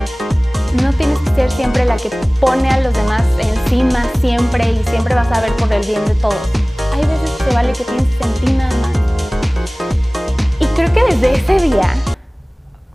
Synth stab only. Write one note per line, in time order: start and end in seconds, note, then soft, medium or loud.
0.20 0.32 G#3 loud
0.20 0.32 D#4 medium
0.20 0.32 F#4 medium
0.20 0.32 G#4 medium
0.20 0.32 C5 medium
0.20 0.32 D#5 loud
0.54 0.69 G#3 loud
0.54 0.69 D#4 medium
0.54 0.69 F#4 medium
0.54 0.69 G#4 medium
0.54 0.69 C5 medium
0.54 0.69 D#5 loud
1.03 1.17 G#3 medium
1.03 1.17 D#4 medium
1.03 1.17 F#4 medium
1.03 1.17 G#4 medium
1.03 1.17 C5 medium
1.03 1.17 D#5 medium
1.26 1.61 G#3 loud
1.26 1.61 D#4 medium
1.26 1.61 F#4 medium
1.26 1.61 G#4 medium
1.26 1.61 C5 medium
1.26 1.61 F5 loud
1.64 1.76 G#3 medium
1.64 1.76 D#4 medium
1.64 1.76 F#4 medium
1.64 1.76 G#4 medium
1.64 1.76 C5 medium
1.64 1.76 F#5 loud
1.88 1.97 F3 medium
1.88 1.97 D#4 medium
1.88 1.97 F#4 medium
1.88 1.97 G#4 medium
1.88 1.97 C5 medium
1.88 1.97 F#5 medium
2.12 2.24 F3 medium
2.12 2.24 D#4 medium
2.12 2.24 F4 medium
2.12 2.24 G#4 medium
2.12 2.24 C5 medium
2.12 2.24 D#5 loud
2.46 2.61 F3 medium
2.46 2.61 D#4 medium
2.46 2.61 F4 medium
2.46 2.61 G#4 medium
2.46 2.61 C5 medium
2.46 2.61 D#5 loud
2.94 3.09 F3 medium
2.94 3.09 D#4 medium
2.94 3.09 F4 medium
2.94 3.09 G#4 medium
2.94 3.09 C5 medium
2.94 3.09 D#5 medium
3.18 3.53 F3 medium
3.18 3.53 D#4 medium
3.18 3.53 F4 medium
3.18 3.53 G#4 medium
3.18 3.53 C5 medium
3.18 3.53 F5 loud
3.56 3.68 F3 medium
3.56 3.68 D#4 medium
3.56 3.68 F4 medium
3.56 3.68 G#4 medium
3.56 3.68 C5 medium
3.56 3.68 G#5 loud
3.80 3.92 F3 medium
3.80 3.92 D#4 medium
3.80 3.92 F4 medium
3.80 3.92 G#4 medium
3.80 3.92 C5 medium
3.80 3.92 G#5 medium
4.04 4.13 D#4 medium
4.04 4.13 F4 medium
4.04 4.13 G#4 medium
4.04 4.13 C5 medium
4.04 4.13 D#5 loud
4.39 4.53 A#3 loud
4.39 4.53 F4 medium
4.39 4.53 G#4 medium
4.39 4.53 A#4 medium
4.39 4.53 C#5 medium
4.39 4.53 F5 loud
4.87 5.01 A#3 medium
4.87 5.01 F4 medium
4.87 5.01 G#4 medium
4.87 5.01 A#4 medium
4.87 5.01 C#5 medium
4.87 5.01 F5 medium
5.11 5.45 A#3 loud
5.11 5.45 F4 medium
5.11 5.45 G#4 medium
5.11 5.45 A#4 medium
5.11 5.45 C#5 medium
5.11 5.45 G#5 loud
5.48 5.60 A#3 medium
5.48 5.60 F4 medium
5.48 5.60 G#4 medium
5.48 5.60 A#4 medium
5.48 5.60 C#5 medium
5.48 5.60 A#5 medium
5.72 5.81 F4 medium
5.72 5.81 G#4 medium
5.72 5.81 A#4 medium
5.72 5.81 C#5 medium
5.72 5.81 A#5 medium
5.96 6.08 D#3 medium
5.96 6.08 D#4 medium
5.96 6.08 G4 medium
5.96 6.08 A#4 medium
5.96 6.08 C#5 medium
5.96 6.08 D#5 loud
6.31 6.45 D#3 medium
6.31 6.45 D#4 medium
6.31 6.45 G4 medium
6.31 6.45 A#4 medium
6.31 6.45 C#5 medium
6.31 6.45 D#5 loud
6.79 6.93 D#3 medium
6.79 6.93 D#4 medium
6.79 6.93 G4 medium
6.79 6.93 A#4 medium
6.79 6.93 C#5 medium
6.79 6.93 D#5 loud
7.03 7.37 D#3 loud
7.03 7.37 D#4 medium
7.03 7.37 G4 medium
7.03 7.37 A#4 medium
7.03 7.37 C#5 medium
7.03 7.37 F5 loud
7.40 7.52 D#3 medium
7.40 7.52 D#4 medium
7.40 7.52 G4 medium
7.40 7.52 A#4 medium
7.40 7.52 C#5 medium
7.40 7.52 G5 loud
7.64 7.73 G#3 medium
7.64 7.73 D#4 medium
7.64 7.73 G4 medium
7.64 7.73 A#4 medium
7.64 7.73 C#5 medium
7.64 7.73 G5 medium
7.88 8.00 G#3 medium
7.88 8.00 D#4 medium
7.88 8.00 F#4 medium
7.88 8.00 G#4 medium
7.88 8.00 C5 medium
7.88 8.00 D#5 loud
8.22 8.37 G#3 loud
8.22 8.37 D#4 medium
8.22 8.37 F#4 medium
8.22 8.37 G#4 medium
8.22 8.37 C5 medium
8.22 8.37 D#5 loud
8.71 8.85 G#3 medium
8.71 8.85 D#4 medium
8.71 8.85 F#4 medium
8.71 8.85 G#4 medium
8.71 8.85 C5 medium
8.71 8.85 D#5 medium
8.95 9.29 G#3 medium
8.95 9.29 D#4 medium
8.95 9.29 F#4 medium
8.95 9.29 G#4 medium
8.95 9.29 C5 medium
8.95 9.29 F5 loud
9.32 9.44 G#3 medium
9.32 9.44 D#4 medium
9.32 9.44 F#4 medium
9.32 9.44 G#4 medium
9.32 9.44 C5 medium
9.32 9.44 F#5 loud
9.56 9.65 F3 medium
9.56 9.65 D#4 medium
9.56 9.65 F#4 medium
9.56 9.65 G#4 medium
9.56 9.65 C5 medium
9.56 9.65 F#5 medium
9.80 9.92 F3 medium
9.80 9.92 D#4 medium
9.80 9.92 F4 medium
9.80 9.92 G#4 medium
9.80 9.92 C5 medium
9.80 9.92 D#5 loud
10.15 10.29 F3 medium
10.15 10.29 D#4 medium
10.15 10.29 F4 medium
10.15 10.29 G#4 medium
10.15 10.29 C5 medium
10.15 10.29 D#5 loud
10.63 10.77 F3 medium
10.63 10.77 D#4 medium
10.63 10.77 F4 medium
10.63 10.77 G#4 medium
10.63 10.77 C5 medium
10.63 10.77 D#5 medium
10.87 11.21 F3 loud
10.87 11.21 D#4 medium
10.87 11.21 F4 medium
10.87 11.21 G#4 medium
10.87 11.21 C5 medium
10.87 11.21 F5 loud
11.24 11.36 F3 medium
11.24 11.36 D#4 medium
11.24 11.36 F4 medium
11.24 11.36 G#4 medium
11.24 11.36 C5 medium
11.24 11.36 G#5 loud
11.48 11.60 F3 medium
11.48 11.60 D#4 medium
11.48 11.60 F4 medium
11.48 11.60 G#4 medium
11.48 11.60 C5 medium
11.48 11.60 G#5 loud
11.72 11.81 D#4 medium
11.72 11.81 F4 medium
11.72 11.81 G#4 medium
11.72 11.81 C5 medium
11.72 11.81 D#5 loud
12.07 12.14 A#3 loud
12.07 12.14 F4 medium
12.07 12.14 G#4 medium
12.07 12.14 A#4 medium
12.07 12.14 C#5 medium
12.07 12.14 F5 loud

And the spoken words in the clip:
No tienes que ser siempre la que pone a los demás encima siempre y siempre vas a ver por el bien de todos. Hay veces que se vale que pienses en ti nada más. Y creo que desde ese día